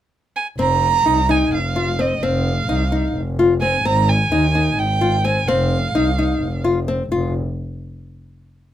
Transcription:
0.36 G#5
0.58 F1 C4 A#5
1.06 C2 D#4
1.29 D#4 G#5
1.52 F1 F5
1.76 F4
1.99 C4 D#5
2.22 F1 C4 F5
2.69 C2 D#4
2.92 D#4
3.15 F1
3.39 F4
3.61 C4 G#5
3.85 G#1 C4 A#5
4.09 G#5
4.31 D#2 D#4
4.55 D#4
4.77 G#1 G5
5.01 F4
5.24 C4 G#5
5.48 F1 C4 F5
5.95 C2 D#4
6.18 D#4
6.42 F1
6.64 F4
6.88 C4
7.12 F1 F4

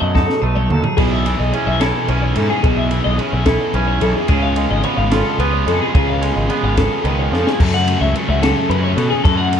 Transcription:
Already playing: B2 F#3 A3
0.00 F#2 D#5
0.15 D#4 A4, kick, snare
0.30 snare
0.42 B1 A3 B4
0.55 C#5, mid tom
0.69 D#2 F#3 A4, mid tom
0.83 G#4, floor tom
0.97 B1 B2 E3 B3 E4 G#4, kick, crash
1.11 E5
1.25 E3 B3 E4 G#4, ride
1.39 B1 D#5
1.53 E3 B3 C#4 E4 G#4 C#5, ride
1.67 B1 E5
1.80 B3 E4 G#4 A4, snare, ride
2.08 B1 E3 B3 C#4 E4 G#4 B4, ride
2.22 C#5
2.35 G#2 E3 B3 E4 G#4 A4, ride
2.50 G#4
2.63 B1 B2 E3 B3 E4 G#4, kick, ride
2.77 E5
2.90 E3 B3 E4 G#4, ride
3.04 B1 D#5
3.18 E3 B3 C#4 E4 G#4 C#5, ride
3.33 B1 E5
3.46 B3 E4 G#4 A4, kick, snare, ride
3.73 B1 E3 B3 C#4 E4 G#4 B4, ride
3.88 C#5
4.01 B1 E3 B3 E4 G#4 A4, ride
4.15 G#4
4.28 C#2 C#3 G#3 B3 F4 G#4, kick, ride
4.42 F5
4.56 G#3 B3 F4 G#4, ride
4.71 G#1 D#5
4.84 G#3 B3 F4 G#4 C#5, ride
4.97 G#1 F5
5.11 B3 F4 G#4 A4, snare, ride
5.38 C#2 G#3 B3 F4 G#4 B4, ride
5.53 C#5
5.66 F2 G#3 B3 F4 G#4 A4, ride
5.81 G#4
5.94 C#2 C#3 G#3 B3 F4 G#4, kick, ride
6.09 F5
6.22 G#3 B3 F4 G#4, ride
6.36 G#1 D#5
6.49 G#3 B3 F4 G#4 C#5, ride
6.63 G#1 F5
6.77 C#3 B3 F4 G#4 A4, kick, snare, ride
7.04 C#2 D#3 G#3 B3 F4 G#4 B4, ride
7.19 C#5
7.31 F2 F3 B3 F4 G#4 A4, snare
7.47 G#4, snare
7.59 F#2 C#3 F#3 A3 C#4 A4, kick, crash
7.74 F#5
7.87 F#3 A3 C#4, ride
8.01 C#2 E5
8.14 C#3 F#3 A3 C#4 C#5, ride
8.28 C#2 E5
8.42 F#3 A3 C#4 A4, snare, ride
8.69 F#2 C#3 F#3 A3 C#4 B4, ride
8.84 C#5
8.97 B2 F#3 A3 C#4 A4, ride
9.10 G#4
9.24 F#2 C#3 F#3 A3 C#4 A4, kick, ride
9.37 F#5
9.52 F#3 A3 C#4, ride

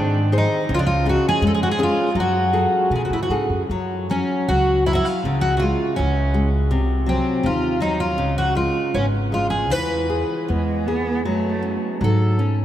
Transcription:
Already playing: G#2 D#3 C4 D4 G#4 C5
0.32 D#4 G#4 C5
0.38 D#4
0.69 C#2 C#3
0.75 F4
0.79 D4
0.87 F4
1.05 C#4 F4 F#4 G#4
1.29 G#4
1.41 F2 G#3
1.47 A4
1.54 G#4
1.63 F#4
1.71 G#4
1.79 C#4 F4 G#4
1.83 F4
2.15 F#2 F#3
2.20 F#4
2.53 F#4 G#4 A4
2.90 B2 C#3
2.96 G#4
3.05 F#4
3.10 A2 E4
3.23 F#4
3.30 G#2 F#4 G#4 A4
3.50 F#2
3.69 F#2 F#3
4.10 F#3 C#4
4.48 C#2 F#3 F#4
4.86 F#3 E4
4.93 E4 F#4
5.05 F4
5.24 C#2 C#3
5.41 F#4
5.57 F4 F#4
5.62 G#3
5.96 C#2 C#3 C#4
6.34 G#3
6.71 C2 C3
7.06 F#3 C4
7.43 D#2 C3 F4
7.80 F#3 D#4
8.00 F4
8.18 C#2 C#3
8.38 F#4
8.55 G#3 F4
8.94 G#1 B3 C#4
9.32 G#3 F4
9.50 G#4
9.70 E2 E3 B4
10.10 G#4
10.48 E2 G#3 B3
10.86 B3 G#4
11.25 F#2 F#3 A3
11.62 C#4
12.01 G#2 F#3 A4
12.39 C#4

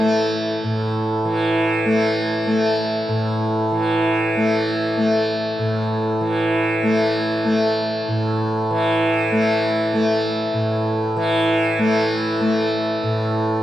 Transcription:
Already playing: A2 E3
0.00 A3
0.64 A2
1.25 E3
1.85 A3
2.46 A3
3.08 A2
3.72 E3
4.36 A3
4.97 A3
5.59 A2
6.21 E3
6.83 A3
7.45 A3
8.08 A2
8.70 E3
9.32 A3
9.93 A3
10.54 A2
11.16 E3
11.79 A3
12.41 A3
13.03 A2

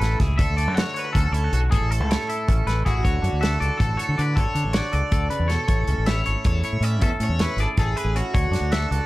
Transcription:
Already playing: A2 A3 C#4 A4
0.00 A1 E4 B4, snare, closed hi-hat
0.19 C#2 E4 G#4, kick, snare, closed hi-hat
0.38 D2 D3 E5, kick, closed hi-hat
0.42 A4
0.50 D2
0.57 A3 D5, closed hi-hat
0.68 F#2
0.74 F#4 F#5, snare, closed hi-hat
0.79 C#5
0.94 F#4 C#5, closed hi-hat
0.99 B4
1.05 B4
1.13 D2 C#4 A4, kick, closed hi-hat
1.18 A4
1.32 D2 E4 C#5, closed hi-hat
1.44 F#4
1.53 B1 F#4 A4, closed hi-hat
1.71 A1 A2 G#4, kick, closed hi-hat
1.75 A4
1.81 A1
1.90 A3 A4, closed hi-hat
2.00 C#2
2.09 E4 C#5, snare, closed hi-hat
2.28 E4 E5, closed hi-hat
2.48 A1 C#4, kick, closed hi-hat
2.66 A1 E4 B4, snare, closed hi-hat
2.85 A1 E4 F#4 G#4, kick, closed hi-hat
3.03 D2 D3 C#5, kick, closed hi-hat
3.22 F#2 D4, closed hi-hat
3.33 D2
3.41 F#4 A4 E5, snare, closed hi-hat
3.60 C#2 F#4 D5, closed hi-hat
3.77 A1 A2 A4, kick, closed hi-hat
3.97 F#4 A4 C#5, closed hi-hat
4.09 D3
4.17 D3 D4 B4 D5, closed hi-hat
4.35 A1 D3 A4 C#5, kick, closed hi-hat
4.55 D3 D4, closed hi-hat
4.64 A1
4.73 F#4 C#5 D5, snare, closed hi-hat
4.92 C#2 A4 D5, closed hi-hat
5.11 D2 D3 A4, kick, closed hi-hat
5.30 C#3 B4, closed hi-hat
5.39 E2
5.48 B2 A4 C#5, snare, closed hi-hat
5.68 A1 A2 C#5, kick, closed hi-hat
5.87 C#2 C#4, closed hi-hat
5.98 A1
6.06 E4 C#5 E5, snare, closed hi-hat
6.26 G#1 A4 C#5, closed hi-hat
6.44 E2 A2 A4 C#5, kick, closed hi-hat
6.64 E4 C#5, closed hi-hat
6.73 A2
6.81 A2 C#4 D5 E5, closed hi-hat
7.01 E2 A2 A4 E5, kick, closed hi-hat
7.20 A2 C#4, closed hi-hat
7.24 C#5
7.29 E2
7.39 E4 B4 C#5, snare, closed hi-hat
7.57 G#1 G#4 D5, closed hi-hat
7.62 A4
7.77 A1 A2 A4, kick, closed hi-hat
7.81 G#4
7.96 E4 B4, closed hi-hat
8.05 A1
8.15 C#4 F#4 C#5, closed hi-hat
8.34 D2 D3 C#5, kick, closed hi-hat
8.51 F#2 D4, snare, closed hi-hat
8.61 D2
8.71 F#4 A4 E5, snare, closed hi-hat
8.91 C#2 F#4 D5, closed hi-hat

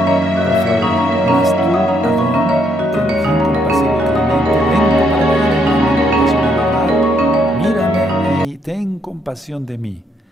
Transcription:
Already playing: F#2 C#3 D#3 E3 F#3 A#3 C#4 E5 A#5
0.06 C#4 C#5 D#5 A#5
0.22 D#3
0.37 F#4 D#5
0.51 F#3 E5
0.67 D#3 C#5
0.82 C#3 D#4 A#5 C#6
0.97 C#4 A#5
1.12 F#3 A#4 D#5 E5
1.28 E3 C#4 A#4 A#5
1.43 C#4 D#5
1.58 C#3 E4 E5 F#5
1.73 E3 F#5 D#6
1.88 C#4 D#4 A#5
2.03 A#3 A#4 D#5
2.18 E3 C#6
2.34 D#3 C#4 E5 A#5
2.49 C#4 C#5 D#5 A#5
2.64 D#3
2.79 F#4 D#5
2.93 D#2 G#3 C#4 F#4 D#5
3.09 D#3 C#5
3.25 C#3 D#4 G#5
3.39 C#4 A#5
3.55 A#4 C#5 F#5
3.70 F#3 C#4 G#4 A#5
3.85 C#4 D#5
4.00 C#3 F#4 D#5 G#5
4.15 F#3 F#5 D#6
4.30 C#4 D#4 A#5
4.46 A#3 G#4 A#4 D#5
4.61 F#3 C#6
4.75 D#3 C#4 D#5 A#5
4.91 C#4 C#5 D#5 G#5
5.06 D#3
5.21 G#4 C#5
5.37 G#3 D#5
5.52 D#3 C#5
5.66 C#3 D#4 G#5
5.82 C#4 A#5
5.97 A#4 C#5 F#5
6.12 F#3 C#4 G#4 A#5
6.28 C#4 D#5
6.42 C#3 F#4 D#5 G#5
6.58 F#3 F#5 D#6
6.73 C#4 D#4 A#5
6.88 A#3 G#4 A#4 D#5
7.03 F#3 C#6
7.18 D#3 C#4 D#5 A#5
7.34 C#4 C#5 D#5 G#5
7.48 D#3
7.64 G#4 C#5
7.79 F#2 F#3 A#4 E5
7.94 D#3 C#5
8.09 C#3 D#4 A#5
8.24 C#4 A#5
8.40 A#4 D#5 E5

